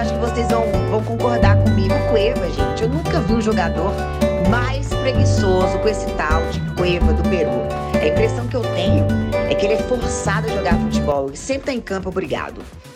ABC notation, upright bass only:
X:1
M:4/4
L:1/8
Q:1/4=129
K:G
V:1 name="Upright bass" clef=bass
D,,3 A,,,3 G,,,2- | G,,,3 D,,3 D,,2- | D,,3 A,,,2 A,,, G,,,2- | G,,,3 D,,3 D,,2- |
D,,3 A,,,3 G,,,2- | G,,,3 D,,3 D,,2 |]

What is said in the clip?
acho que vocês vão, vão concordar comigo. Cueva, gente, eu nunca vi um jogador mais preguiçoso com esse tal de Cueva do Peru. A impressão que eu tenho é que ele é forçado a jogar futebol e sempre tá em campo obrigado.